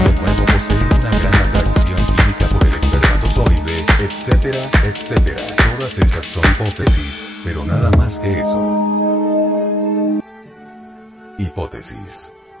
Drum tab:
CC |--------------------------------|--------------------------------|--------------------------------|--------------------------------|
RD |----x-------x-------x-------x---|----x-------x-------x-------x---|----x-------x-------x-------x---|----x-------x-------x-------x---|
HH |x-x-o-x-x-x-o-x-x-x-o-x-x-x-oxx-|x-x-o-x-x-x-o-x-x-x-o-x-x-x-oxx-|x-x-o-x-x-x-o-x-x-x-o-x-x-x-oxx-|x-x-o-x-x-x-o-x-x-x-o-x-x-x-oxx-|
CP |--------x---------------x-------|--------x---------x-----x-------|--------x---------------x-------|--------x---------x-----x-------|
T2 |--------------------------------|--------------------------------|--------------------------------|--------------------------------|
FT |--------------------------------|--------------------------------|--------------------------------|--------------------------------|
BD |o-------o-------o-------o-------|o-------o-------o-------o-------|o-------o-------o-------o-------|o-------o-------o-------o-------|

CC |x-------------------------------|--------------------------------|
RD |--------------------------------|--------------------------------|
HH |--------------------------------|--------------------------------|
CP |--------------------------------|--------------------------------|
T2 |----------------o---------------|--------------------------------|
FT |------------------o-------------|--------------------------------|
BD |o-------------------o-----------|--------------------------------|